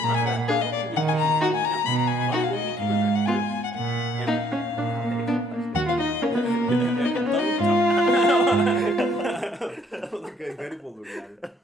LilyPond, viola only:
\new Staff \with { instrumentName = "Viola" } { \time 4/4 \key ees \minor \tempo 4 = 129 r4 d'4 r4 ees'4 | r4 dis'4 r4 ces'4 | r4 bes8 des'8 d'8 bes8 ces'8 bes8 | ges'16 f'16 ees'8 des'16 ces'16 bes8 b8. dis'16 b16 cis'16 dis'8 |
f'2.~ f'8 r8 | }